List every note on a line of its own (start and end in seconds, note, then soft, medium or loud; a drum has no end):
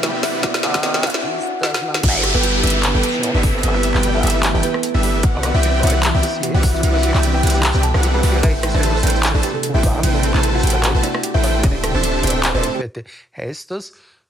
0.00 0.40 C3 medium
0.00 1.21 C3 medium
0.00 1.19 E3 medium
0.00 1.21 F#3 medium
0.00 0.41 B3 medium
0.00 1.19 B3 medium
0.00 0.21 C4 medium
0.00 1.21 D4 medium
0.00 0.11 E4 medium
0.00 0.42 E4 medium
0.00 0.42 F#4 medium
0.00 0.21 G4 medium
0.00 0.21 B4 medium
0.00 0.21 D5 medium
0.00 0.43 D5 medium
0.00 0.11 E5 medium
0.00 0.21 E5 medium
0.00 0.21 G5 medium
0.00 snare medium
0.00 closed hi-hat medium
0.00 riser medium
0.23 0.40 C4 medium
0.23 0.40 E4 medium
0.23 0.40 G4 medium
0.23 0.40 B4 medium
0.23 0.40 D5 medium
0.23 0.40 E5 medium
0.23 0.40 F#5 medium
0.23 snare medium
0.23 open hi-hat medium
0.41 0.80 C3 medium
0.41 0.81 B3 medium
0.41 0.72 C4 medium
0.41 0.82 E4 medium
0.41 0.60 F#4 medium
0.41 0.82 F#4 medium
0.41 0.72 G4 medium
0.41 0.83 D5 loud
0.41 0.72 F#5 medium
0.41 0.60 F#5 loud
0.41 kick loud
0.41 snare medium
0.41 closed hi-hat medium
0.54 snare medium
0.63 snare medium
0.63 closed hi-hat medium
0.74 0.82 C4 medium
0.74 0.82 G4 medium
0.74 0.82 B4 medium
0.74 0.82 D5 medium
0.74 0.82 E5 medium
0.74 0.82 G5 loud
0.74 kick loud
0.74 snare medium
0.81 1.21 C3 medium
0.81 1.21 B3 medium
0.81 1.12 C4 medium
0.81 1.22 E4 medium
0.81 1.00 F#4 medium
0.81 1.22 F#4 medium
0.81 1.12 G4 medium
0.81 1.12 B4 medium
0.81 1.12 D5 medium
0.81 1.23 D5 loud
0.81 1.12 E5 medium
0.81 1.12 F#5 medium
0.81 1.00 F#5 loud
0.81 snare medium
0.81 closed hi-hat medium
0.94 snare medium
1.03 kick medium
1.03 snare loud
1.03 closed hi-hat soft
1.07 closed hi-hat medium
1.10 closed hi-hat medium
1.14 1.22 C4 medium
1.14 1.22 E4 medium
1.14 1.22 G4 medium
1.14 1.22 B4 medium
1.14 1.22 D5 medium
1.14 1.22 E5 medium
1.14 1.22 G5 loud
1.14 snare medium
1.23 1.40 F#4 medium
1.23 1.40 F#5 loud
1.43 1.60 F#4 medium
1.43 1.60 F#5 loud
1.63 1.80 F#4 medium
1.63 1.80 F#5 loud
1.63 snare medium
1.74 snare medium
1.83 2.00 F#4 medium
1.83 2.00 F#5 loud
1.94 snare medium
2.03 2.32 G1 loud
2.03 8.39 E3 medium
2.03 2.32 G3 medium
2.03 5.20 A3 medium
2.03 5.20 B3 medium
2.03 2.20 D4 medium
2.03 2.07 E4 medium
2.03 2.32 G4 medium
2.03 5.20 G4 medium
2.03 2.32 A4 medium
2.03 2.32 B4 medium
2.03 2.20 D5 loud
2.03 2.32 E5 medium
2.03 kick loud
2.03 closed hi-hat medium
2.03 crash loud
2.03 downlifter medium
2.14 2.22 E4 medium
2.23 2.32 G4 loud
2.23 cross-stick medium
2.23 closed hi-hat medium
2.34 2.61 G1 loud
2.34 2.61 G3 loud
2.34 2.50 B3 medium
2.34 2.61 G4 medium
2.34 2.61 A4 medium
2.34 2.37 A4 loud
2.34 2.50 B4 loud
2.34 2.61 B4 medium
2.34 2.61 G5 loud
2.43 2.47 A4 medium
2.43 closed hi-hat medium
2.54 2.62 E4 medium
2.63 2.92 G1 loud
2.63 2.80 G3 medium
2.63 2.80 B3 medium
2.63 2.67 E4 medium
2.63 2.80 G4 medium
2.63 2.80 A4 medium
2.63 2.80 B4 medium
2.63 2.80 E5 loud
2.63 closed hi-hat medium
2.67 closed hi-hat medium
2.70 closed hi-hat medium
2.74 2.82 E4 medium
2.83 2.92 G4 loud
2.83 clap loud
2.83 closed hi-hat medium
2.94 3.02 G1 loud
2.94 3.04 G3 loud
2.94 3.16 B3 medium
2.94 3.04 G4 medium
2.94 3.04 A4 medium
2.94 2.97 A4 loud
2.94 3.04 B4 medium
2.94 3.16 B4 medium
2.94 3.04 G5 loud
3.03 3.07 A4 medium
3.03 closed hi-hat medium
3.14 3.21 E4 medium
3.23 3.27 E4 medium
3.23 closed hi-hat medium
3.34 3.61 G1 loud
3.34 3.61 G3 medium
3.34 3.44 D4 medium
3.34 3.42 E4 medium
3.34 3.61 G4 medium
3.34 3.61 A4 medium
3.34 3.61 B4 medium
3.34 3.45 D5 medium
3.34 3.61 E5 medium
3.43 3.52 G4 loud
3.43 kick medium
3.43 open hi-hat medium
3.54 3.65 C4 medium
3.54 3.57 A4 loud
3.54 3.64 C5 medium
3.63 3.92 G1 medium
3.63 3.92 G3 medium
3.63 3.92 G4 medium
3.63 3.67 A4 medium
3.63 3.92 A4 medium
3.63 3.92 B4 medium
3.63 3.92 E5 medium
3.63 closed hi-hat medium
3.74 3.96 B3 medium
3.74 3.82 E4 medium
3.74 3.96 B4 medium
3.83 3.87 E4 medium
3.83 closed hi-hat medium
3.94 4.21 G1 loud
3.94 4.21 G3 loud
3.94 4.02 E4 medium
3.94 4.21 G4 medium
3.94 4.21 A4 medium
3.94 4.21 B4 medium
3.94 4.21 G5 loud
3.94 clap soft
4.03 4.12 G4 loud
4.03 closed hi-hat medium
4.14 4.25 E4 medium
4.14 4.17 A4 loud
4.14 4.24 E5 medium
4.23 4.52 G1 loud
4.23 4.40 G3 loud
4.23 4.40 G4 medium
4.23 4.40 A4 medium
4.23 4.27 A4 medium
4.23 4.40 B4 medium
4.23 4.40 E5 loud
4.23 closed hi-hat soft
4.27 closed hi-hat medium
4.30 closed hi-hat medium
4.34 4.51 E4 medium
4.34 4.42 E4 medium
4.34 4.50 E5 loud
4.43 4.47 E4 medium
4.43 clap loud
4.43 closed hi-hat medium
4.54 4.62 G1 loud
4.54 4.64 G3 loud
4.54 4.61 E4 medium
4.54 4.64 G4 medium
4.54 4.64 A4 medium
4.54 4.64 B4 medium
4.54 4.64 G5 loud
4.63 4.80 B3 medium
4.63 4.72 G4 loud
4.63 4.80 B4 medium
4.63 closed hi-hat medium
4.74 4.77 A4 loud
4.74 cross-stick medium
4.83 4.87 A4 medium
4.83 closed hi-hat medium
4.94 5.25 G1 medium
4.94 5.21 G3 medium
4.94 5.10 D4 medium
4.94 5.01 E4 medium
4.94 5.21 G4 medium
4.94 5.21 A4 medium
4.94 5.21 B4 medium
4.94 5.10 D5 medium
4.94 5.21 E5 medium
5.03 5.07 E4 medium
5.03 open hi-hat medium
5.14 5.21 E4 medium
5.23 5.52 C2 loud
5.23 11.59 B3 medium
5.23 8.40 D4 medium
5.23 5.32 F#4 loud
5.23 5.40 F#4 medium
5.23 8.40 F#4 medium
5.23 5.52 F#5 medium
5.23 5.40 F#5 loud
5.23 kick loud
5.23 closed hi-hat medium
5.34 5.37 G4 loud
5.43 5.47 G4 medium
5.43 cross-stick medium
5.43 closed hi-hat medium
5.54 5.81 C2 loud
5.54 5.81 C4 loud
5.54 5.61 E4 medium
5.54 5.71 E4 medium
5.54 5.81 G4 medium
5.54 5.81 B4 medium
5.54 5.81 D5 medium
5.54 5.81 E5 medium
5.54 5.71 E5 loud
5.54 5.81 G5 loud
5.63 5.67 E4 medium
5.63 closed hi-hat medium
5.74 5.82 E4 medium
5.83 6.12 C2 loud
5.83 6.00 C4 loud
5.83 6.00 E4 medium
5.83 5.92 F#4 loud
5.83 6.00 G4 medium
5.83 6.00 B4 medium
5.83 6.00 D5 medium
5.83 6.00 E5 medium
5.83 6.00 F#5 loud
5.83 closed hi-hat soft
5.87 closed hi-hat medium
5.90 closed hi-hat medium
5.94 5.97 G4 loud
6.03 clap loud
6.03 closed hi-hat medium
6.14 6.22 C2 loud
6.14 6.23 C4 loud
6.14 6.21 E4 medium
6.14 6.36 E4 medium
6.14 6.23 G4 medium
6.14 6.24 B4 medium
6.14 6.23 D5 medium
6.14 6.23 E5 medium
6.14 6.36 E5 medium
6.14 6.24 G5 loud
6.23 6.27 E4 medium
6.23 closed hi-hat medium
6.34 6.41 E4 medium
6.43 6.52 F#4 loud
6.43 closed hi-hat medium
6.54 6.81 C2 loud
6.54 6.81 C4 medium
6.54 6.64 F#4 medium
6.54 6.57 G4 loud
6.54 6.81 G4 medium
6.54 6.81 B4 medium
6.54 6.81 D5 medium
6.54 6.81 E5 medium
6.54 6.81 F#5 medium
6.54 6.65 F#5 medium
6.63 6.67 G4 medium
6.63 kick medium
6.63 open hi-hat medium
6.74 6.81 E4 medium
6.74 6.84 E4 medium
6.74 6.84 E5 medium
6.83 7.12 C2 loud
6.83 7.12 C4 medium
6.83 6.87 E4 medium
6.83 7.12 G4 medium
6.83 7.12 B4 medium
6.83 7.12 D5 medium
6.83 7.12 E5 medium
6.83 7.12 F#5 medium
6.83 closed hi-hat medium
6.94 7.01 E4 medium
6.94 7.16 E4 medium
6.94 7.16 E5 loud
7.03 7.12 F#4 loud
7.03 closed hi-hat medium
7.14 7.42 C2 loud
7.14 7.41 C4 loud
7.14 7.17 G4 loud
7.14 7.41 G4 medium
7.14 7.41 B4 medium
7.14 7.41 D5 medium
7.14 7.41 E5 medium
7.14 7.41 G5 loud
7.14 clap soft
7.23 7.27 G4 medium
7.23 closed hi-hat medium
7.34 7.41 E4 medium
7.34 7.44 G4 medium
7.34 7.44 G5 medium
7.43 7.72 C2 loud
7.43 7.60 C4 medium
7.43 7.47 E4 medium
7.43 7.60 G4 medium
7.43 7.60 B4 medium
7.43 7.60 D5 medium
7.43 7.60 E5 medium
7.43 7.60 F#5 loud
7.43 closed hi-hat soft
7.47 closed hi-hat medium
7.50 closed hi-hat medium
7.54 7.61 E4 medium
7.54 7.70 G4 medium
7.54 7.70 G5 medium
7.63 7.72 F#4 loud
7.63 clap loud
7.63 closed hi-hat medium
7.74 7.92 C2 loud
7.74 7.83 C4 loud
7.74 7.77 G4 loud
7.74 7.84 G4 medium
7.74 7.83 B4 medium
7.74 7.84 D5 medium
7.74 7.83 E5 medium
7.74 7.83 G5 loud
7.74 7.84 G5 loud
7.83 7.87 G4 medium
7.83 8.00 A4 medium
7.83 8.00 A5 medium
7.83 closed hi-hat medium
7.94 8.21 C2 loud
7.94 8.21 C4 medium
7.94 8.01 E4 medium
7.94 8.21 G4 medium
7.94 8.21 B4 medium
7.94 8.21 D5 medium
7.94 8.21 E5 medium
7.94 8.21 F#5 medium
7.94 cross-stick medium
8.03 8.07 E4 medium
8.03 closed hi-hat medium
8.14 8.21 E4 medium
8.14 8.30 B4 medium
8.14 8.30 B5 medium
8.23 8.41 C2 loud
8.23 8.40 C4 medium
8.23 8.32 F#4 loud
8.23 8.40 G4 medium
8.23 8.40 B4 medium
8.23 8.40 D5 medium
8.23 8.40 E5 medium
8.23 8.40 F#5 loud
8.23 open hi-hat medium
8.34 8.37 G4 loud
8.43 11.60 C3 medium
8.43 12.81 A3 medium
8.43 8.60 E4 medium
8.43 12.81 G4 medium
8.43 8.47 A4 medium
8.43 8.60 E5 loud
8.43 8.72 G5 medium
8.43 kick loud
8.43 closed hi-hat medium
8.43 ride medium
8.54 8.62 E4 medium
8.63 8.67 E4 medium
8.63 cross-stick medium
8.63 closed hi-hat medium
8.74 9.01 A1 medium
8.74 9.01 A3 loud
8.74 8.90 D4 medium
8.74 8.81 E4 medium
8.74 9.01 A4 medium
8.74 9.01 B4 medium
8.74 9.01 C5 medium
8.74 8.91 D5 medium
8.74 9.01 A5 loud
8.83 8.92 G4 loud
8.83 closed hi-hat medium
8.94 8.97 A4 loud
9.03 9.32 A1 loud
9.03 9.20 A3 medium
9.03 9.20 D4 medium
9.03 9.20 A4 medium
9.03 9.07 A4 medium
9.03 9.20 B4 medium
9.03 9.20 C5 medium
9.03 9.20 D5 medium
9.03 9.20 G5 loud
9.03 closed hi-hat soft
9.07 closed hi-hat medium
9.10 closed hi-hat medium
9.15 9.22 E4 medium
9.23 9.27 E4 medium
9.23 clap loud
9.23 closed hi-hat medium
9.23 ride soft
9.34 9.42 A1 loud
9.34 9.44 A3 loud
9.34 9.56 D4 medium
9.34 9.42 E4 medium
9.34 9.44 A4 medium
9.34 9.44 B4 medium
9.34 9.44 C5 medium
9.34 9.56 D5 medium
9.34 9.43 A5 loud
9.34 9.44 A5 loud
9.43 9.52 G4 loud
9.43 closed hi-hat medium
9.54 9.57 A4 loud
9.63 9.67 A4 medium
9.63 closed hi-hat medium
9.74 10.01 A1 loud
9.74 10.01 A3 medium
9.74 9.84 E4 medium
9.74 9.82 E4 medium
9.74 10.01 A4 medium
9.74 10.01 B4 medium
9.74 10.01 C5 medium
9.74 9.84 E5 medium
9.74 10.01 G5 medium
9.83 9.87 E4 medium
9.83 kick medium
9.83 open hi-hat medium
9.94 10.04 D4 medium
9.94 10.02 E4 medium
9.94 10.04 D5 medium
10.03 10.32 A1 loud
10.03 10.32 A3 medium
10.03 10.12 G4 loud
10.03 10.32 A4 medium
10.03 10.32 B4 medium
10.03 10.32 C5 medium
10.03 10.32 G5 medium
10.03 closed hi-hat medium
10.03 ride soft
10.14 10.36 D4 medium
10.14 10.17 A4 loud
10.14 10.36 D5 loud
10.23 10.27 A4 medium
10.23 closed hi-hat medium
10.34 10.61 A1 loud
10.34 10.61 A3 loud
10.34 10.42 E4 medium
10.34 10.61 A4 medium
10.34 10.61 B4 medium
10.34 10.61 C5 medium
10.34 10.61 A5 loud
10.34 clap soft
10.43 10.47 E4 medium
10.43 closed hi-hat medium
10.54 10.62 E4 medium
10.54 10.64 F#4 medium
10.54 10.64 F#5 medium
10.63 10.92 A1 loud
10.63 10.80 A3 medium
10.63 10.72 G4 loud
10.63 10.80 A4 medium
10.63 10.80 B4 medium
10.63 10.80 C5 medium
10.63 10.80 G5 loud
10.63 closed hi-hat soft
10.67 closed hi-hat medium
10.70 closed hi-hat medium
10.74 10.91 F#4 medium
10.74 10.77 A4 loud
10.74 10.91 F#5 loud
10.83 10.87 A4 medium
10.83 clap loud
10.83 closed hi-hat medium
10.83 ride soft
10.94 11.02 A1 loud
10.94 11.04 A3 loud
10.94 11.02 E4 medium
10.94 11.04 A4 medium
10.94 11.04 B4 medium
10.94 11.04 C5 medium
10.94 11.04 A5 loud
11.03 11.20 D4 medium
11.03 11.07 E4 medium
11.03 11.20 D5 medium
11.03 closed hi-hat medium
11.15 11.22 E4 medium
11.15 cross-stick medium
11.23 11.32 G4 loud
11.23 closed hi-hat medium
11.34 11.62 A1 loud
11.34 11.61 A3 medium
11.34 11.50 E4 medium
11.34 11.61 A4 medium
11.34 11.37 A4 loud
11.34 11.61 B4 medium
11.34 11.61 C5 medium
11.34 11.50 E5 medium
11.34 11.61 G5 medium
11.43 11.47 A4 medium
11.43 open hi-hat loud
11.55 11.62 E4 medium
11.63 12.81 D3 medium
11.63 12.81 C4 medium
11.63 11.92 D4 medium
11.63 11.80 D4 medium
11.63 11.67 G4 medium
11.63 11.92 A4 medium
11.63 11.92 C5 medium
11.63 11.80 D5 loud
11.63 11.92 E5 medium
11.63 11.92 G5 medium
11.63 kick loud
11.63 closed hi-hat medium
11.63 ride soft
11.75 11.82 G4 medium
11.83 11.92 A4 loud
11.83 cross-stick medium
11.83 closed hi-hat medium
11.94 12.22 D1 loud
11.94 12.10 C4 medium
11.94 12.21 D4 loud
11.94 12.21 A4 medium
11.94 12.10 C5 medium
11.94 12.21 C5 medium
11.94 11.97 C5 loud
11.94 12.21 E5 medium
11.94 12.21 A5 loud
12.03 12.07 C5 medium
12.03 closed hi-hat medium
12.15 12.22 G4 medium
12.23 12.52 D1 loud
12.23 12.40 C4 medium
12.23 12.40 D4 loud
12.23 12.27 G4 medium
12.23 12.40 A4 medium
12.23 12.40 C5 medium
12.23 12.40 E5 medium
12.23 12.40 G5 loud
12.23 closed hi-hat medium
12.27 closed hi-hat medium
12.30 closed hi-hat medium
12.34 12.42 G4 medium
12.43 12.52 A4 loud
12.43 clap loud
12.43 closed hi-hat medium
12.43 ride soft
12.54 12.62 D1 loud
12.54 12.76 C4 medium
12.54 12.64 D4 loud
12.54 12.64 A4 medium
12.54 12.64 C5 medium
12.54 12.57 C5 loud
12.54 12.76 C5 loud
12.54 12.64 E5 medium
12.54 12.64 A5 loud
12.63 12.67 C5 medium
12.63 closed hi-hat medium
12.74 12.81 G4 medium